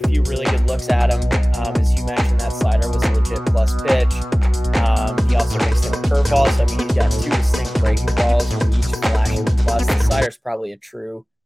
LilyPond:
<<
  \new Staff \with { instrumentName = "Acid bass" } { \clef bass \time 4/4 \key a \mixolydian \tempo 4 = 140 r1 | r1 | r1 | r16 b16 r16 a,8 b,16 b,16 r16 b16 r16 a,8 b,16 b,16 r16 b16 |
r16 a,8 b,16 b,16 r16 b16 r16 a,8 b,16 b,16 r16 b16 r16 a,16~ | a,16 b,16 b,16 r16 b16 r16 a,8 b,16 b,16 r16 b16 r16 a,8 b,16 | }
  \new Staff \with { instrumentName = "Synth drone" } { \clef bass \time 4/4 \key a \mixolydian b,1~ | b,1~ | b,1~ | b,1~ |
b,1~ | b,1 | }
  \new Staff \with { instrumentName = "Sub bass" } { \clef bass \time 4/4 \key a \mixolydian r16 b,,16 b,,16 r8 b,,16 b,,16 r8 b,,16 b,,16 b,,16 r16 b,,16 b,,16 r16 | r16 b,,16 b,,16 r8 b,,16 b,,16 r8 b,,16 b,,16 b,,16 r16 b,,16 b,,16 r16 | r16 b,,16 b,,16 r8 b,,16 b,,16 r8 b,,16 b,,16 b,,16 r16 b,,16 b,,16 r16 | r16 b,,16 b,,16 r8 b,,16 b,,16 r8 b,,16 b,,16 b,,16 r16 b,,16 b,,16 r16 |
r16 b,,16 b,,16 r8 b,,16 b,,16 r8 b,,16 b,,16 b,,16 r16 b,,16 b,,16 r16 | r16 b,,16 b,,16 r8 b,,16 b,,16 r8 b,,16 b,,16 b,,16 r16 b,,16 b,,16 r16 | }
  \new DrumStaff \with { instrumentName = "Drums" } \drummode { \time 4/4 <hh bd>16 hh16 hho16 hh16 <hc hh bd>16 hh16 hho16 hh16 <hh bd>16 <hc hh>16 hho16 hh16 <hc hh bd>16 hh16 hho16 hh16 | <hh bd>16 hh16 hho16 hh16 <hc hh bd>16 hh16 hho16 hh16 <hh bd>16 hh16 hho16 hh16 <hc hh bd>16 hh16 hho16 hh16 | <hh bd>16 hh16 hho16 hh16 <hc hh bd>16 hh16 hho16 hh16 <hh bd>16 <hc hh>16 hho16 hh16 <hc hh bd>16 hh16 hho16 hh16 | <hh bd ss tamb>16 <hh sn>16 <hh hho ss tamb>16 <hh tamb>16 <hc hh bd sn tamb>16 <hh ss sn>16 <hh hho tamb>16 <hh ss tamb>16 <hh bd tamb>16 <hh sn>16 <hh hho ss tamb>16 <hh tamb>16 <hc hh bd ss sn tamb>16 hh16 <hh hho tamb>16 <hh ss tamb>16 |
<hh bd tamb>16 <hh ss sn>16 <hh hho sn tamb>16 <hh sn tamb>16 <hc hh bd ss sn tamb>16 hh16 <hh hho ss tamb>16 <hh sn tamb>16 <hh bd tamb>16 <hc hh ss>16 <hh hho tamb>16 <hh ss tamb>16 <hc hh bd sn tamb>16 hh16 <hho ss tamb>16 <hh tamb>16 | <hh bd ss tamb>16 <hh sn>16 <hh hho tamb>16 <hh ss tamb>16 <hc hh bd sn tamb>16 <hh ss sn>16 <hh hho tamb>16 <hh tamb>16 <hh bd ss tamb>16 <hh sn>16 <hh hho ss tamb>16 <hh tamb>16 <hc hh bd sn tamb>16 <hh ss>16 <hh hho sn tamb>16 <hh ss sn tamb>16 | }
>>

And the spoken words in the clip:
few really good looks at him. Um, as you mentioned, that slider was a legit plus pitch. Um, he also mixed in a curveball. So, I mean, he's got two distinct breaking balls with each flashing plus. The slider's probably a true